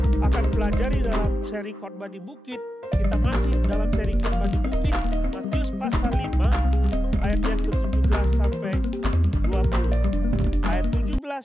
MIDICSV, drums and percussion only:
0, 0, Header, 1, 3, 480
1, 0, Start_track
1, 0, Tempo, 400000
1, 1597, Time_signature, 4, 2, 24, 8
1, 13421, End_track
2, 0, Start_track
2, 0, Title_t, "Percussion blips"
2, 4718, Note_on_c, 9, 64, 85
2, 4838, Note_off_c, 9, 64, 0
2, 7252, Note_on_c, 9, 64, 88
2, 7372, Note_off_c, 9, 64, 0
2, 8557, Note_on_c, 9, 64, 80
2, 8677, Note_off_c, 9, 64, 0
2, 12397, Note_on_c, 9, 64, 79
2, 12478, Note_off_c, 9, 64, 0
2, 12478, Note_on_c, 9, 64, 67
2, 12558, Note_off_c, 9, 64, 0
2, 12558, Note_on_c, 9, 64, 53
2, 12678, Note_off_c, 9, 64, 0
2, 13421, End_track
3, 0, Start_track
3, 0, Title_t, "Drums"
3, 52, Note_on_c, 9, 36, 109
3, 52, Note_on_c, 9, 42, 50
3, 157, Note_off_c, 9, 42, 0
3, 157, Note_on_c, 9, 42, 73
3, 172, Note_off_c, 9, 36, 0
3, 277, Note_off_c, 9, 42, 0
3, 292, Note_on_c, 9, 36, 100
3, 397, Note_on_c, 9, 39, 108
3, 397, Note_on_c, 9, 42, 75
3, 412, Note_off_c, 9, 36, 0
3, 517, Note_off_c, 9, 39, 0
3, 517, Note_off_c, 9, 42, 0
3, 532, Note_on_c, 9, 37, 56
3, 532, Note_on_c, 9, 42, 52
3, 637, Note_off_c, 9, 42, 0
3, 637, Note_on_c, 9, 42, 75
3, 638, Note_on_c, 9, 36, 113
3, 652, Note_off_c, 9, 37, 0
3, 757, Note_off_c, 9, 42, 0
3, 758, Note_off_c, 9, 36, 0
3, 772, Note_on_c, 9, 42, 36
3, 877, Note_off_c, 9, 42, 0
3, 877, Note_on_c, 9, 37, 76
3, 877, Note_on_c, 9, 42, 74
3, 878, Note_on_c, 9, 36, 98
3, 922, Note_off_c, 9, 37, 0
3, 922, Note_on_c, 9, 37, 65
3, 958, Note_off_c, 9, 37, 0
3, 958, Note_on_c, 9, 37, 52
3, 997, Note_off_c, 9, 42, 0
3, 998, Note_off_c, 9, 36, 0
3, 1012, Note_on_c, 9, 42, 50
3, 1078, Note_off_c, 9, 37, 0
3, 1118, Note_off_c, 9, 42, 0
3, 1118, Note_on_c, 9, 36, 109
3, 1118, Note_on_c, 9, 42, 78
3, 1238, Note_off_c, 9, 36, 0
3, 1238, Note_off_c, 9, 42, 0
3, 1252, Note_on_c, 9, 37, 23
3, 1252, Note_on_c, 9, 42, 35
3, 1322, Note_off_c, 9, 37, 0
3, 1322, Note_on_c, 9, 37, 33
3, 1357, Note_off_c, 9, 42, 0
3, 1357, Note_on_c, 9, 39, 111
3, 1357, Note_on_c, 9, 42, 76
3, 1402, Note_off_c, 9, 37, 0
3, 1402, Note_on_c, 9, 37, 41
3, 1477, Note_off_c, 9, 39, 0
3, 1477, Note_off_c, 9, 42, 0
3, 1492, Note_on_c, 9, 36, 102
3, 1522, Note_off_c, 9, 37, 0
3, 1612, Note_off_c, 9, 36, 0
3, 3518, Note_on_c, 9, 36, 121
3, 3518, Note_on_c, 9, 42, 86
3, 3638, Note_off_c, 9, 36, 0
3, 3638, Note_off_c, 9, 42, 0
3, 3652, Note_on_c, 9, 37, 81
3, 3758, Note_off_c, 9, 37, 0
3, 3758, Note_on_c, 9, 37, 55
3, 3758, Note_on_c, 9, 42, 81
3, 3878, Note_off_c, 9, 37, 0
3, 3878, Note_off_c, 9, 42, 0
3, 3892, Note_on_c, 9, 36, 119
3, 3997, Note_on_c, 9, 39, 118
3, 3997, Note_on_c, 9, 42, 83
3, 4012, Note_off_c, 9, 36, 0
3, 4117, Note_off_c, 9, 39, 0
3, 4117, Note_off_c, 9, 42, 0
3, 4132, Note_on_c, 9, 42, 39
3, 4237, Note_off_c, 9, 42, 0
3, 4237, Note_on_c, 9, 42, 85
3, 4357, Note_off_c, 9, 42, 0
3, 4373, Note_on_c, 9, 37, 55
3, 4373, Note_on_c, 9, 42, 57
3, 4478, Note_off_c, 9, 42, 0
3, 4478, Note_on_c, 9, 42, 82
3, 4493, Note_off_c, 9, 37, 0
3, 4598, Note_off_c, 9, 42, 0
3, 4718, Note_on_c, 9, 36, 104
3, 4718, Note_on_c, 9, 37, 84
3, 4718, Note_on_c, 9, 42, 84
3, 4838, Note_off_c, 9, 36, 0
3, 4838, Note_off_c, 9, 37, 0
3, 4838, Note_off_c, 9, 42, 0
3, 4852, Note_on_c, 9, 36, 82
3, 4853, Note_on_c, 9, 42, 55
3, 4958, Note_off_c, 9, 42, 0
3, 4958, Note_on_c, 9, 42, 38
3, 4972, Note_off_c, 9, 36, 0
3, 5038, Note_off_c, 9, 42, 0
3, 5038, Note_on_c, 9, 42, 51
3, 5093, Note_on_c, 9, 37, 54
3, 5093, Note_on_c, 9, 39, 116
3, 5119, Note_off_c, 9, 42, 0
3, 5119, Note_on_c, 9, 42, 65
3, 5199, Note_off_c, 9, 42, 0
3, 5199, Note_on_c, 9, 42, 82
3, 5213, Note_off_c, 9, 37, 0
3, 5213, Note_off_c, 9, 39, 0
3, 5319, Note_off_c, 9, 42, 0
3, 5333, Note_on_c, 9, 42, 51
3, 5360, Note_off_c, 9, 42, 0
3, 5360, Note_on_c, 9, 42, 42
3, 5387, Note_off_c, 9, 42, 0
3, 5387, Note_on_c, 9, 42, 34
3, 5413, Note_off_c, 9, 42, 0
3, 5413, Note_on_c, 9, 42, 28
3, 5438, Note_on_c, 9, 36, 124
3, 5439, Note_off_c, 9, 42, 0
3, 5439, Note_on_c, 9, 42, 83
3, 5558, Note_off_c, 9, 36, 0
3, 5559, Note_off_c, 9, 42, 0
3, 5573, Note_on_c, 9, 37, 81
3, 5679, Note_off_c, 9, 37, 0
3, 5679, Note_on_c, 9, 37, 52
3, 5679, Note_on_c, 9, 42, 85
3, 5799, Note_off_c, 9, 37, 0
3, 5799, Note_off_c, 9, 42, 0
3, 5812, Note_on_c, 9, 36, 121
3, 5866, Note_on_c, 9, 42, 54
3, 5918, Note_off_c, 9, 42, 0
3, 5918, Note_on_c, 9, 39, 122
3, 5918, Note_on_c, 9, 42, 78
3, 5932, Note_off_c, 9, 36, 0
3, 5952, Note_off_c, 9, 42, 0
3, 5952, Note_on_c, 9, 42, 66
3, 6019, Note_off_c, 9, 42, 0
3, 6019, Note_on_c, 9, 42, 44
3, 6038, Note_off_c, 9, 39, 0
3, 6053, Note_off_c, 9, 42, 0
3, 6053, Note_on_c, 9, 42, 38
3, 6079, Note_off_c, 9, 42, 0
3, 6079, Note_on_c, 9, 42, 29
3, 6105, Note_off_c, 9, 42, 0
3, 6105, Note_on_c, 9, 42, 24
3, 6132, Note_off_c, 9, 42, 0
3, 6132, Note_on_c, 9, 42, 20
3, 6157, Note_off_c, 9, 42, 0
3, 6157, Note_on_c, 9, 42, 83
3, 6277, Note_off_c, 9, 42, 0
3, 6292, Note_on_c, 9, 37, 56
3, 6397, Note_on_c, 9, 42, 82
3, 6412, Note_off_c, 9, 37, 0
3, 6517, Note_off_c, 9, 42, 0
3, 6637, Note_on_c, 9, 36, 109
3, 6637, Note_on_c, 9, 37, 82
3, 6637, Note_on_c, 9, 42, 83
3, 6757, Note_off_c, 9, 36, 0
3, 6757, Note_off_c, 9, 37, 0
3, 6757, Note_off_c, 9, 42, 0
3, 6771, Note_on_c, 9, 42, 56
3, 6891, Note_off_c, 9, 42, 0
3, 7117, Note_on_c, 9, 36, 123
3, 7117, Note_on_c, 9, 37, 57
3, 7117, Note_on_c, 9, 39, 123
3, 7117, Note_on_c, 9, 42, 83
3, 7197, Note_off_c, 9, 37, 0
3, 7197, Note_on_c, 9, 37, 48
3, 7237, Note_off_c, 9, 36, 0
3, 7237, Note_off_c, 9, 39, 0
3, 7237, Note_off_c, 9, 42, 0
3, 7252, Note_on_c, 9, 42, 54
3, 7278, Note_off_c, 9, 37, 0
3, 7278, Note_on_c, 9, 37, 39
3, 7357, Note_off_c, 9, 42, 0
3, 7357, Note_on_c, 9, 36, 125
3, 7357, Note_on_c, 9, 42, 84
3, 7398, Note_off_c, 9, 37, 0
3, 7477, Note_off_c, 9, 36, 0
3, 7477, Note_off_c, 9, 42, 0
3, 7491, Note_on_c, 9, 37, 79
3, 7597, Note_off_c, 9, 37, 0
3, 7597, Note_on_c, 9, 37, 51
3, 7597, Note_on_c, 9, 42, 83
3, 7717, Note_off_c, 9, 37, 0
3, 7717, Note_off_c, 9, 42, 0
3, 7731, Note_on_c, 9, 36, 127
3, 7731, Note_on_c, 9, 42, 53
3, 7837, Note_off_c, 9, 42, 0
3, 7837, Note_on_c, 9, 39, 125
3, 7837, Note_on_c, 9, 42, 81
3, 7851, Note_off_c, 9, 36, 0
3, 7904, Note_off_c, 9, 42, 0
3, 7904, Note_on_c, 9, 42, 37
3, 7957, Note_off_c, 9, 39, 0
3, 8024, Note_off_c, 9, 42, 0
3, 8077, Note_on_c, 9, 42, 81
3, 8197, Note_off_c, 9, 42, 0
3, 8212, Note_on_c, 9, 42, 24
3, 8238, Note_off_c, 9, 42, 0
3, 8238, Note_on_c, 9, 42, 33
3, 8265, Note_off_c, 9, 42, 0
3, 8265, Note_on_c, 9, 42, 39
3, 8292, Note_off_c, 9, 42, 0
3, 8292, Note_on_c, 9, 42, 46
3, 8318, Note_off_c, 9, 42, 0
3, 8318, Note_on_c, 9, 37, 50
3, 8318, Note_on_c, 9, 42, 82
3, 8438, Note_off_c, 9, 37, 0
3, 8438, Note_off_c, 9, 42, 0
3, 8557, Note_on_c, 9, 36, 109
3, 8557, Note_on_c, 9, 37, 35
3, 8557, Note_on_c, 9, 42, 83
3, 8591, Note_off_c, 9, 37, 0
3, 8591, Note_on_c, 9, 37, 44
3, 8625, Note_off_c, 9, 37, 0
3, 8625, Note_on_c, 9, 37, 54
3, 8658, Note_off_c, 9, 37, 0
3, 8658, Note_on_c, 9, 37, 66
3, 8677, Note_off_c, 9, 36, 0
3, 8677, Note_off_c, 9, 42, 0
3, 8691, Note_on_c, 9, 36, 87
3, 8691, Note_on_c, 9, 42, 52
3, 8761, Note_off_c, 9, 42, 0
3, 8761, Note_on_c, 9, 42, 41
3, 8778, Note_off_c, 9, 37, 0
3, 8797, Note_off_c, 9, 42, 0
3, 8797, Note_on_c, 9, 42, 80
3, 8811, Note_off_c, 9, 36, 0
3, 8842, Note_off_c, 9, 42, 0
3, 8842, Note_on_c, 9, 42, 35
3, 8931, Note_on_c, 9, 37, 52
3, 8931, Note_on_c, 9, 39, 125
3, 8962, Note_off_c, 9, 42, 0
3, 9051, Note_off_c, 9, 37, 0
3, 9051, Note_off_c, 9, 39, 0
3, 9104, Note_on_c, 9, 42, 80
3, 9172, Note_off_c, 9, 42, 0
3, 9172, Note_on_c, 9, 42, 52
3, 9277, Note_off_c, 9, 42, 0
3, 9277, Note_on_c, 9, 36, 127
3, 9277, Note_on_c, 9, 42, 82
3, 9397, Note_off_c, 9, 36, 0
3, 9397, Note_off_c, 9, 42, 0
3, 9411, Note_on_c, 9, 37, 74
3, 9517, Note_off_c, 9, 37, 0
3, 9517, Note_on_c, 9, 37, 50
3, 9517, Note_on_c, 9, 42, 78
3, 9637, Note_off_c, 9, 37, 0
3, 9637, Note_off_c, 9, 42, 0
3, 9652, Note_on_c, 9, 36, 121
3, 9652, Note_on_c, 9, 42, 54
3, 9757, Note_off_c, 9, 42, 0
3, 9757, Note_on_c, 9, 39, 124
3, 9757, Note_on_c, 9, 42, 77
3, 9772, Note_off_c, 9, 36, 0
3, 9877, Note_off_c, 9, 39, 0
3, 9877, Note_off_c, 9, 42, 0
3, 9891, Note_on_c, 9, 42, 37
3, 9996, Note_off_c, 9, 42, 0
3, 9996, Note_on_c, 9, 42, 78
3, 10116, Note_off_c, 9, 42, 0
3, 10131, Note_on_c, 9, 37, 52
3, 10131, Note_on_c, 9, 42, 55
3, 10236, Note_off_c, 9, 42, 0
3, 10236, Note_on_c, 9, 42, 78
3, 10251, Note_off_c, 9, 37, 0
3, 10356, Note_off_c, 9, 42, 0
3, 10477, Note_on_c, 9, 36, 108
3, 10477, Note_on_c, 9, 37, 76
3, 10477, Note_on_c, 9, 42, 78
3, 10597, Note_off_c, 9, 36, 0
3, 10597, Note_off_c, 9, 37, 0
3, 10597, Note_off_c, 9, 42, 0
3, 10611, Note_on_c, 9, 42, 53
3, 10717, Note_off_c, 9, 42, 0
3, 10717, Note_on_c, 9, 42, 77
3, 10837, Note_off_c, 9, 42, 0
3, 10851, Note_on_c, 9, 39, 120
3, 10957, Note_on_c, 9, 37, 56
3, 10957, Note_on_c, 9, 42, 80
3, 10971, Note_off_c, 9, 39, 0
3, 11077, Note_off_c, 9, 37, 0
3, 11077, Note_off_c, 9, 42, 0
3, 11092, Note_on_c, 9, 42, 51
3, 11197, Note_off_c, 9, 42, 0
3, 11197, Note_on_c, 9, 36, 120
3, 11197, Note_on_c, 9, 42, 78
3, 11317, Note_off_c, 9, 36, 0
3, 11317, Note_off_c, 9, 42, 0
3, 11332, Note_on_c, 9, 37, 77
3, 11438, Note_off_c, 9, 37, 0
3, 11438, Note_on_c, 9, 37, 51
3, 11438, Note_on_c, 9, 42, 74
3, 11558, Note_off_c, 9, 37, 0
3, 11558, Note_off_c, 9, 42, 0
3, 11572, Note_on_c, 9, 36, 118
3, 11572, Note_on_c, 9, 42, 50
3, 11677, Note_off_c, 9, 42, 0
3, 11677, Note_on_c, 9, 39, 119
3, 11677, Note_on_c, 9, 42, 76
3, 11692, Note_off_c, 9, 36, 0
3, 11797, Note_off_c, 9, 39, 0
3, 11797, Note_off_c, 9, 42, 0
3, 11812, Note_on_c, 9, 42, 36
3, 11918, Note_off_c, 9, 42, 0
3, 11918, Note_on_c, 9, 42, 77
3, 12038, Note_off_c, 9, 42, 0
3, 12052, Note_on_c, 9, 37, 52
3, 12052, Note_on_c, 9, 42, 52
3, 12157, Note_off_c, 9, 42, 0
3, 12157, Note_on_c, 9, 42, 77
3, 12172, Note_off_c, 9, 37, 0
3, 12277, Note_off_c, 9, 42, 0
3, 12397, Note_on_c, 9, 36, 48
3, 12431, Note_off_c, 9, 36, 0
3, 12431, Note_on_c, 9, 36, 59
3, 12464, Note_off_c, 9, 36, 0
3, 12464, Note_on_c, 9, 36, 74
3, 12465, Note_on_c, 9, 42, 76
3, 12498, Note_off_c, 9, 36, 0
3, 12498, Note_on_c, 9, 36, 90
3, 12531, Note_off_c, 9, 36, 0
3, 12531, Note_on_c, 9, 36, 83
3, 12532, Note_off_c, 9, 42, 0
3, 12532, Note_on_c, 9, 42, 51
3, 12638, Note_off_c, 9, 42, 0
3, 12638, Note_on_c, 9, 42, 77
3, 12651, Note_off_c, 9, 36, 0
3, 12758, Note_off_c, 9, 42, 0
3, 12773, Note_on_c, 9, 37, 49
3, 12773, Note_on_c, 9, 39, 112
3, 12877, Note_on_c, 9, 42, 75
3, 12893, Note_off_c, 9, 37, 0
3, 12893, Note_off_c, 9, 39, 0
3, 12997, Note_off_c, 9, 42, 0
3, 13012, Note_on_c, 9, 42, 51
3, 13117, Note_on_c, 9, 36, 117
3, 13118, Note_off_c, 9, 42, 0
3, 13118, Note_on_c, 9, 42, 80
3, 13237, Note_off_c, 9, 36, 0
3, 13238, Note_off_c, 9, 42, 0
3, 13358, Note_on_c, 9, 37, 52
3, 13358, Note_on_c, 9, 42, 75
3, 13421, Note_off_c, 9, 37, 0
3, 13421, Note_off_c, 9, 42, 0
3, 13421, End_track
0, 0, End_of_file